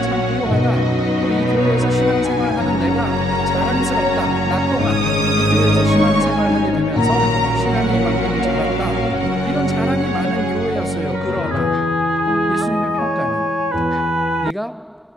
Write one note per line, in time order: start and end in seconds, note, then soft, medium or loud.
0.00 0.47 A#1 soft
0.00 0.47 A#2 soft
0.00 0.53 A#2 soft
0.00 0.54 A#2 soft
0.00 2.56 F#3 soft
0.00 0.26 A#3 soft
0.00 0.27 C#4 soft
0.00 0.47 C#4 soft
0.00 0.54 C#4 soft
0.00 0.03 F#4 soft
0.00 1.19 F#4 soft
0.00 2.56 F#4 soft
0.00 0.41 F#4 soft
0.00 0.47 C#5 soft
0.00 0.53 C#5 soft
0.00 0.47 F#5 medium
0.27 0.54 A#3 soft
0.27 0.51 C#4 soft
0.50 2.56 B1 soft
0.50 2.60 B1 soft
0.50 2.63 B2 soft
0.50 2.60 B2 soft
0.50 2.57 D#4 medium
0.50 2.56 B4 soft
0.50 1.55 D#5 medium
0.74 1.11 F#2 soft
0.74 2.36 F#3 soft
0.97 1.34 D#4 soft
0.97 2.12 D#4 soft
1.20 3.30 F#4 soft
1.20 1.58 F#4 soft
1.43 1.90 B4 soft
1.43 1.81 B4 soft
1.55 1.90 C#5 medium
1.66 2.04 F#4 soft
1.66 2.63 D#5 soft
1.90 2.27 B4 soft
1.90 2.63 B4 soft
1.90 2.25 F#5 medium
2.13 2.63 D#4 soft
2.13 2.51 F#4 soft
2.24 2.60 G#5 medium
2.36 4.82 F#3 soft
2.36 2.60 D#4 soft
2.59 4.75 F#1 soft
2.59 4.74 F#2 soft
2.59 4.75 F#2 medium
2.59 4.82 F#2 soft
2.59 4.75 A#3 soft
2.59 6.92 C#4 medium
2.59 4.75 F#4 soft
2.59 6.92 C#5 soft
2.59 4.79 A#5 medium
2.84 3.21 C#3 soft
2.84 4.53 C#3 soft
3.07 3.45 C#4 soft
3.07 4.27 C#4 soft
3.31 3.69 F#4 soft
3.31 3.77 F#4 soft
3.54 3.93 C#5 soft
3.54 4.02 C#5 soft
3.78 4.82 F#4 soft
3.78 4.18 F#4 soft
4.03 4.43 C#5 soft
4.03 5.75 C#5 soft
4.28 5.26 C#4 soft
4.28 4.69 F#4 soft
4.53 4.82 C#3 soft
4.53 4.79 C#4 soft
4.79 6.96 G#1 medium
4.79 6.96 G#2 medium
4.79 6.92 G#2 medium
4.79 6.99 G#2 soft
4.79 6.92 G#3 medium
4.79 6.92 D#4 medium
4.79 5.88 D#6 medium
5.03 5.42 D#3 soft
5.03 6.71 D#3 soft
5.28 6.47 C#4 soft
5.28 5.66 C#4 soft
5.51 5.99 D#4 soft
5.51 5.90 D#4 soft
5.76 6.15 C#5 soft
5.76 6.24 C#5 soft
5.87 6.23 C#6 medium
6.00 6.38 D#4 soft
6.00 6.99 D#4 soft
6.23 6.62 C#5 soft
6.23 8.18 C#5 soft
6.23 6.60 G#5 medium
6.48 7.43 C#4 soft
6.48 6.86 D#4 soft
6.72 6.99 D#3 soft
6.72 6.96 C#4 soft
6.95 9.17 A#1 medium
6.95 9.16 A#2 soft
6.95 9.24 A#2 soft
6.95 9.17 A#2 medium
6.95 11.26 F#3 medium
6.95 11.26 C#4 medium
6.95 9.87 F#4 medium
6.95 9.87 A#4 medium
6.95 7.64 A#5 medium
7.20 11.10 F#3 soft
7.20 7.59 A#3 soft
7.44 8.68 C#4 soft
7.44 7.84 C#4 soft
7.68 8.09 F#4 soft
7.68 9.98 F#4 soft
7.68 8.43 F#5 medium
7.93 8.33 C#5 soft
7.93 11.54 A#5 soft
8.18 8.59 F#4 soft
8.18 10.49 C#5 soft
8.43 8.85 C#5 soft
8.43 9.21 F5 medium
8.69 9.72 C#4 soft
8.69 9.10 F#4 soft
8.96 9.21 C#4 soft
9.20 11.31 F#1 soft
9.20 11.30 F#2 soft
9.20 11.54 F#2 soft
9.20 11.48 F#2 soft
9.20 11.09 F#5 soft
9.47 11.26 C#3 soft
9.47 9.88 C#3 soft
9.73 10.14 A#3 soft
9.73 11.00 C#4 soft
9.98 11.55 F#4 soft
9.98 10.40 F#4 soft
9.98 10.34 C#5 soft
10.24 10.65 C#5 soft
10.37 10.75 G#4 soft
10.50 10.90 F#4 soft
10.50 11.55 C#5 soft
10.74 11.13 A#4 soft
10.74 11.16 C#5 soft
11.01 11.55 C#4 soft
11.01 11.42 F#4 soft
11.13 11.52 A#4 soft
11.13 11.51 B4 soft
11.26 11.55 C#3 soft
11.26 11.51 A#3 soft
11.34 14.51 E2 soft
11.39 14.51 E4 soft
11.43 14.51 G#4 soft
11.47 14.51 B3 soft
11.47 13.68 E4 soft
11.47 12.64 G#4 medium
11.47 13.68 G#5 soft
11.52 12.23 E2 soft
12.26 13.68 G#3 soft
12.26 13.69 E4 soft
12.26 13.69 G#4 soft
12.62 13.00 D#5 medium
12.99 13.73 C#5 medium
13.72 14.44 E2 soft
13.72 14.51 E4 soft
13.72 14.47 B4 medium
13.72 14.51 G#5 soft
14.46 14.51 G#3 soft
14.46 14.51 G#4 soft
14.46 14.51 A#4 medium
14.46 14.51 E5 soft